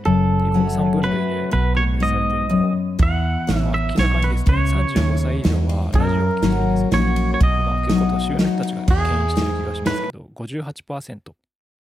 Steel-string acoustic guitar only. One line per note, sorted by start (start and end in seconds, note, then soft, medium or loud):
0.05 0.99 F#2 medium
0.54 1.01 F#3 medium
0.54 1.01 A3 medium
0.54 1.01 C#4 medium
0.54 1.02 F#4 medium
1.03 1.50 F#3 medium
1.03 1.50 A3 medium
1.03 1.50 C#4 medium
1.03 1.51 F#4 medium
1.51 2.45 B2 medium
2.00 2.48 G#2 medium
2.49 2.97 F#2 medium
2.99 3.92 E2 medium
3.47 3.94 A2 medium
3.96 4.43 B2 medium
4.46 5.39 C#3 medium
4.96 5.42 A2 medium
5.44 5.91 G#2 medium
5.93 6.86 F#2 medium
6.42 6.89 F#3 medium
6.42 6.89 A#3 medium
6.42 6.90 C#4 medium
6.42 6.90 F#4 medium
6.91 7.38 F#3 medium
6.91 7.38 A#3 medium
6.91 7.38 C#4 medium
6.91 7.39 F#4 medium
7.41 8.34 B2 medium
7.89 8.36 F#3 medium
7.89 8.36 B3 medium
7.89 8.36 D#4 medium
7.89 8.37 F#4 medium
8.38 8.85 F#3 medium
8.38 8.85 B3 medium
8.38 8.85 D#4 medium
8.38 8.86 F#4 medium
8.88 9.36 E2 medium
9.37 9.83 G#2 medium
9.86 10.10 A2 medium